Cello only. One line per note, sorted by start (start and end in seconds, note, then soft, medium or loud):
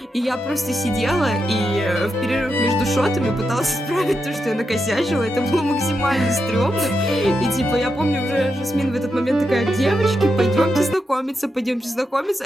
0.30 2.44 G2 soft
2.49 3.23 G2 soft
3.21 3.60 C3 soft
3.59 4.52 D3 soft
4.71 5.01 G2 soft
5.08 5.38 G2 medium
5.44 5.74 G2 soft
5.80 6.11 G2 medium
6.17 6.47 G2 medium
6.53 6.83 G2 medium
6.89 7.19 G2 medium
7.24 7.55 C2 medium
7.61 7.93 D2 medium
7.98 8.30 G2 medium
8.36 8.68 G2 soft
8.73 9.06 G2 soft
9.11 10.94 G2 medium